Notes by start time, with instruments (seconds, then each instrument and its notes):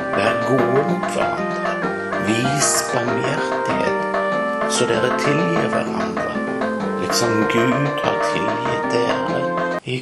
Already playing: nylon-string guitar C3, flute G4, clarinet D5
0.13 nylon-string guitar D#3 A3 D4, pandeiro, tamborim, maracas
0.26 clarinet D5, pandeiro, tamborim, surdo
0.41 pandeiro, maracas
0.58 nylon-string guitar A#2 G3 D4 F4, flute F4, pandeiro, tamborim, maracas, surdo
0.76 pandeiro, tamborim, maracas
0.89 nylon-string guitar G3 D4 F4, pandeiro, maracas
1.03 pandeiro, tamborim, maracas
1.20 nylon-string guitar A#2 F3, clarinet F5, pandeiro, tamborim, maracas, surdo
1.37 nylon-string guitar F3 G3 F4, clarinet D#5, pandeiro, maracas
1.51 pandeiro, maracas
1.64 clarinet D5, pandeiro, tamborim, maracas
1.82 nylon-string guitar G2 G3 D4 F4 A#4, flute G4, clarinet A#4, pandeiro, maracas, surdo
1.99 pandeiro, maracas
2.12 nylon-string guitar D4 F4 A#4, clarinet D5, pandeiro, tamborim, maracas
2.27 pandeiro, maracas
2.44 nylon-string guitar A#2 D3, clarinet F5, pandeiro, maracas, surdo
2.61 nylon-string guitar F4 A#4, clarinet D#5, pandeiro, tamborim, maracas
2.74 pandeiro, tamborim, surdo
2.89 clarinet D5, pandeiro, maracas
3.06 nylon-string guitar C3 A#3 D#4 G4, flute A#4, clarinet A#4, pandeiro, tamborim, maracas, surdo
3.24 pandeiro, tamborim, maracas
3.37 nylon-string guitar A#3 D#4 G4, clarinet C5, pandeiro, maracas
3.52 pandeiro, tamborim, maracas
3.69 nylon-string guitar C3 G3, clarinet D#5, pandeiro, tamborim, maracas, surdo
3.85 nylon-string guitar G3 A#3 D#4 G4, clarinet D5, pandeiro, maracas
4.00 pandeiro
4.14 clarinet D5, pandeiro, tamborim, maracas
4.31 nylon-string guitar D3 A3 C4 F#4, flute A4, pandeiro, maracas, surdo
4.48 pandeiro, maracas
4.61 nylon-string guitar A3 C4 F#4, pandeiro, tamborim
4.75 clarinet A#4, pandeiro, maracas
4.93 nylon-string guitar A2, clarinet C5, pandeiro, maracas, surdo
5.10 nylon-string guitar A3 C4 F#4, pandeiro, tamborim, maracas
5.24 clarinet D5, pandeiro, tamborim, maracas
5.38 pandeiro, maracas
5.55 nylon-string guitar A2 D3 A3 C4 F#4, pandeiro, tamborim, maracas, surdo
5.73 pandeiro, tamborim, maracas
5.86 nylon-string guitar A3 C4 F#4, pandeiro
6.00 pandeiro, tamborim, maracas
6.17 nylon-string guitar A2 D3, clarinet D#5, pandeiro, tamborim, maracas, surdo
6.34 nylon-string guitar A2 A3 C4 F#4, clarinet D5, pandeiro, maracas
6.47 nylon-string guitar C3, pandeiro
6.61 nylon-string guitar A2, clarinet C5, pandeiro, tamborim, maracas
6.79 nylon-string guitar G2 G3 D4 F4 A#4, clarinet A4, flute C5, pandeiro, maracas, surdo
6.97 pandeiro, maracas
7.10 nylon-string guitar D4 F4 A#4, clarinet A#4, pandeiro, tamborim
7.24 pandeiro, maracas
7.41 nylon-string guitar D3, pandeiro, maracas, surdo
7.58 nylon-string guitar D4 F4 A#4, pandeiro, tamborim, maracas
7.71 clarinet D5, pandeiro, tamborim, surdo
7.85 pandeiro, maracas
8.04 nylon-string guitar D#3 A#3 D4 G4, flute A#4, pandeiro, tamborim, maracas, surdo
8.20 pandeiro, tamborim, maracas
8.33 nylon-string guitar A#3 D4 G4, pandeiro
8.48 pandeiro, tamborim, maracas
8.65 nylon-string guitar A#2 D#3, clarinet D#5, pandeiro, tamborim, maracas, surdo
8.82 nylon-string guitar C3 A#3 D4 G4, clarinet D5, pandeiro, maracas
8.95 pandeiro
9.10 clarinet C5, pandeiro, tamborim, maracas
9.27 nylon-string guitar F3 C4 D#4 A4, flute C5, pandeiro, maracas, surdo
9.45 pandeiro, maracas
9.58 nylon-string guitar C4 D#4 A4, clarinet C5, pandeiro, tamborim
9.71 clarinet D#5, pandeiro, maracas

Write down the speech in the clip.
vær gode mot hverandre. Vis barmhjertighet så dere tilgir hverandre, liksom Gud har tilgitt dere i